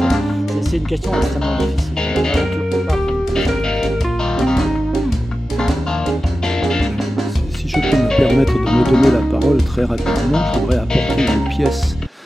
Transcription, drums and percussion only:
0.10 kick, snare, ride
0.48 snare, ride
0.66 kick, snare, ride
1.04 snare, ride
1.22 kick, snare, ride
1.60 snare, ride
1.78 kick, snare, ride
2.16 snare, ride
2.34 kick, snare, ride
2.71 snare, ride
2.89 kick, snare, ride
3.27 snare, ride
3.45 kick, snare, ride
3.83 snare, ride
4.01 kick, ride
4.39 snare, ride
4.57 kick, snare, ride
4.95 snare, ride
5.12 kick, snare, ride
5.50 snare, ride
5.68 kick, snare, ride
6.06 snare, ride
6.24 kick, snare
6.43 snare
6.63 snare
6.80 kick, snare
7.00 snare
7.18 snare
7.35 kick, ride
7.74 snare, ride
7.92 snare, ride
8.30 snare, ride
8.47 kick, snare, ride
8.85 snare, ride
9.03 snare, ride
9.41 snare, ride
9.59 kick, ride
9.98 snare, ride
10.16 snare, ride
10.54 snare, ride
10.71 kick, ride
11.10 snare, ride
11.27 snare, ride
11.66 snare, ride
11.83 kick, ride

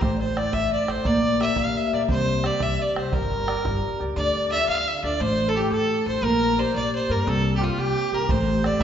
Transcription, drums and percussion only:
0.02 bodhran
0.21 bodhran
0.37 bodhran
0.53 bodhran
0.63 bodhran
0.72 bodhran
0.88 bodhran
1.05 bodhran
1.25 bodhran
1.41 bodhran
1.56 bodhran
1.66 bodhran
1.76 bodhran
2.09 bodhran
2.28 bodhran
2.44 bodhran
2.60 bodhran
2.70 bodhran
2.80 bodhran
2.96 bodhran
3.12 bodhran
3.31 bodhran
3.48 bodhran
3.65 bodhran
3.74 bodhran
3.84 bodhran
8.29 bodhran
8.48 bodhran
8.64 bodhran

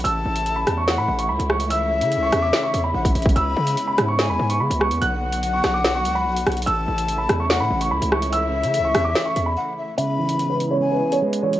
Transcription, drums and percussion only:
0.05 closed hi-hat
0.36 closed hi-hat
0.46 closed hi-hat
0.67 cross-stick, closed hi-hat
0.88 snare
1.19 closed hi-hat
1.40 closed hi-hat
1.50 cross-stick
1.60 closed hi-hat
1.70 closed hi-hat
2.01 closed hi-hat
2.12 closed hi-hat
2.32 cross-stick, closed hi-hat
2.53 snare
2.74 closed hi-hat
3.05 kick, closed hi-hat
3.15 closed hi-hat
3.22 kick, closed hi-hat
3.29 closed hi-hat
3.36 closed hi-hat
3.67 closed hi-hat
3.77 closed hi-hat
3.98 cross-stick, closed hi-hat
4.19 snare
4.50 closed hi-hat
4.71 closed hi-hat
4.81 cross-stick
4.91 closed hi-hat
5.02 closed hi-hat
5.32 closed hi-hat
5.43 closed hi-hat
5.64 cross-stick, snare, closed hi-hat
5.84 snare
6.05 closed hi-hat
6.37 closed hi-hat
6.47 cross-stick, closed hi-hat
6.52 closed hi-hat
6.57 closed hi-hat
6.62 closed hi-hat
6.67 closed hi-hat
6.98 closed hi-hat
7.08 closed hi-hat
7.29 cross-stick, closed hi-hat
7.50 snare
7.81 closed hi-hat
8.02 closed hi-hat
8.12 cross-stick
8.22 closed hi-hat
8.33 closed hi-hat
8.63 closed hi-hat
8.74 closed hi-hat
8.95 cross-stick, closed hi-hat
9.15 snare
9.36 closed hi-hat
9.98 closed hi-hat
10.29 closed hi-hat
10.39 closed hi-hat
10.60 closed hi-hat
11.12 closed hi-hat
11.33 closed hi-hat
11.53 closed hi-hat

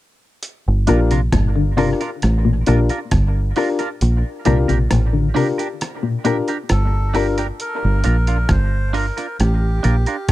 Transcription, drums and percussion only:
0.43 closed hi-hat
0.87 closed hi-hat
1.11 closed hi-hat
1.32 kick, cross-stick, closed hi-hat
1.78 open hi-hat
2.01 closed hi-hat
2.22 cross-stick, closed hi-hat
2.66 closed hi-hat
2.89 closed hi-hat
3.11 kick, cross-stick, closed hi-hat
3.56 open hi-hat
3.79 closed hi-hat
4.01 closed hi-hat
4.45 closed hi-hat
4.69 closed hi-hat
4.91 cross-stick, closed hi-hat
5.36 open hi-hat
5.59 closed hi-hat
5.81 cross-stick, closed hi-hat
6.25 closed hi-hat
6.48 closed hi-hat
6.69 cross-stick, closed hi-hat
7.15 open hi-hat
7.38 closed hi-hat
7.60 closed hi-hat
8.04 closed hi-hat
8.27 closed hi-hat
8.49 kick, cross-stick, closed hi-hat
8.94 open hi-hat
9.18 closed hi-hat
9.40 cross-stick, closed hi-hat
9.84 closed hi-hat
10.06 closed hi-hat
10.29 kick, closed hi-hat

